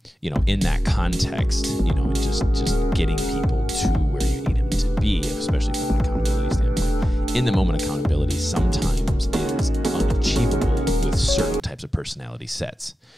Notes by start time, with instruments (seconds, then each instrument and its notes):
0.36 fm bass G#1, analog synth pad G#3 C#4 F#4 A#4, ambient pad C#4, kick
0.41 ambient pad G#4
0.61 fm bass D#1, open hi-hat
0.84 ambient pad A#4, kick
1.12 ambient pad F#5, open hi-hat
1.38 kick
1.64 open hi-hat
1.79 fm bass G#1
1.90 kick
2.05 fm bass G#1
2.15 open hi-hat
2.41 fm bass G#1, kick
2.67 fm bass D#1, open hi-hat
2.92 kick
3.18 open hi-hat
3.43 fm bass G#2, kick
3.69 fm bass F#1, open hi-hat
3.85 fm bass G#1
3.95 kick
4.20 fm bass A1, analog synth pad A3 D4 G4 B4, ambient pad D4, open hi-hat
4.26 ambient pad A4
4.46 fm bass A1, kick
4.61 ambient pad B4
4.68 fm bass E1, ambient pad G5, open hi-hat
4.97 kick
5.23 open hi-hat
5.49 kick
5.74 open hi-hat
5.90 fm bass A1
6.00 kick
6.15 fm bass A1
6.25 open hi-hat
6.51 fm bass A1, kick
6.77 fm bass E1, open hi-hat
7.02 kick
7.28 open hi-hat
7.54 kick
7.79 open hi-hat
8.05 fm bass E2, kick
8.31 open hi-hat
8.56 fm bass G#1, felt piano D#3 G#3 A#3 C#4 F#4, analog synth pad G#3 C#4 F#4 A#4, ambient pad C#4, kick, closed hi-hat
8.72 closed hi-hat
8.79 fm bass D#1, ambient pad G#4, open hi-hat
8.93 ambient pad A#4
8.97 ambient pad F#5, closed hi-hat
9.08 kick, closed hi-hat
9.23 closed hi-hat
9.33 felt piano D#3 G#3 A#3 C#4 F#4, open hi-hat
9.49 closed hi-hat
9.59 kick, closed hi-hat
9.74 closed hi-hat
9.84 felt piano D#3 G#3 A#3 C#4 F#4, open hi-hat
10.00 fm bass G#1, fm electric piano A#4, closed hi-hat
10.10 fm electric piano A#4, kick, closed hi-hat
10.26 fm bass G#1
10.35 felt piano D#3 G#3 A#3 C#4 F#4, open hi-hat
10.51 closed hi-hat
10.61 fm bass G#1, felt piano D#3 G#3 A#3 C#4 F#4, analog synth pad G#4, kick, closed hi-hat
10.77 closed hi-hat
10.87 fm bass D#1, fm electric piano A#4, open hi-hat
11.03 closed hi-hat
11.13 kick, closed hi-hat
11.28 fm electric piano C#5, closed hi-hat
11.37 felt piano D#3 G#3 A#3 C#4 G#4, open hi-hat
11.54 closed hi-hat